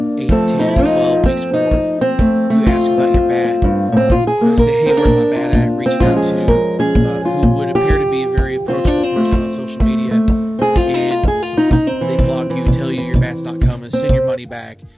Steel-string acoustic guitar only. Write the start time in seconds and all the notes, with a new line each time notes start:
Already playing: A#2 A#3 D4
0.30 F2 F3 A3 C4 A4
0.59 E4
0.78 F2 D#4
0.82 F4
1.25 F2 C4
1.54 D#4
1.73 F2
2.01 C4
2.19 F2 A3
2.50 A3
2.67 F2 F4
2.97 C4
3.15 F2
3.45 C4
3.64 G2
3.92 A2
3.97 C4
4.11 A#2 F4
4.27 G#4
4.41 A#3
4.57 A#2 A#4
4.86 C4 A#4
4.97 D4
5.07 A#2
5.36 F4
5.55 A#2
5.86 C4
6.00 A#2 F3 G#3 F4
6.05 C#4
6.17 G#4
6.48 A#2 A#4
6.79 C#4 G#4
6.96 A#2
7.25 F4
7.43 A#2
7.75 G4
7.91 F2
8.39 F2
8.68 C4 F4
8.85 F2 D4
9.03 C4
9.16 A3
9.33 F2
9.80 F2 A3
10.11 A3
10.30 F2
10.59 C4 G#4
10.77 F2 F4
10.94 D#4
11.10 F4
11.25 F2 G#4
11.43 F4
11.57 D#4
11.72 C3 D#4
11.87 C4
12.01 E3
12.20 C3
12.50 E3
12.68 C3
12.97 E3
13.16 C3
13.63 C3
13.93 C4
14.10 C3